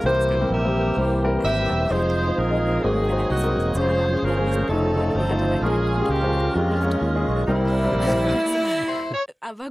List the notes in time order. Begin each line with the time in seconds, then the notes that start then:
0.04 C2 C3 E3 G3 A#3 C4 E4 G4 A#4 C5
0.41 G3 C4 E4 A#4
0.50 A#1 G4 A#4 E5
0.65 G3 C4 E4 G4
0.97 C2 G3 C4 E4 C5
1.24 G3 C4 E4 A#4
1.44 G#1 G4 A#4 E5
1.58 G3 C4 E4 G4
1.71 E1
1.89 F1 F3 G#3 C4 D#4 F4 G#4 C5
2.27 G#3 D#4 F4 C5
2.38 A#1 D#4 A#4
2.50 G#3 D#4 F4 D#5
2.84 G#1 G#2 F#3 G#3 A#3 C4 D#4 F#4 G4 G#4 A#4
2.91 G#4
3.11 G#3 C4 F#4 C5
3.30 C2 F#4 C5 D#5
3.43 G#3 C4 F#4 A#4
3.57 E1
3.75 F1 F3 G#3 C#4 F4 G4 G#4 C5
3.84 G#4
4.12 G#3 C#4 F4 C5
4.22 G1 C#4 A#4
4.37 G#3 C#4 F4 C5
4.69 F1 A3 C4 D#4 F4 A4 C#5
4.73 C#3 F3 D#4 A4
4.96 A3 D#4 F4 C#5
5.15 G1 D#4 A4 C5
5.30 A3 D#4 F4 C5
5.61 A#1 A#2 G#3 C#4 F4 G#4 A#4
5.99 G#3 C#4 F4 G4
6.09 C#2 C#4 G4
6.22 G#3 C#4 F4 C5
6.55 F2 G#3 C#4 F4 G4
6.83 G#3 C#4 F4 C#5
7.01 D#2
7.16 G#3 C#4 F4 G#4
7.28 B1
7.47 C2 C3 G3 A#3 C4 E4 A#4
7.84 G3 C4 E4 A#4
7.93 A#1
8.07 G3 C4 E4 C5
8.87 C5
9.14 C#5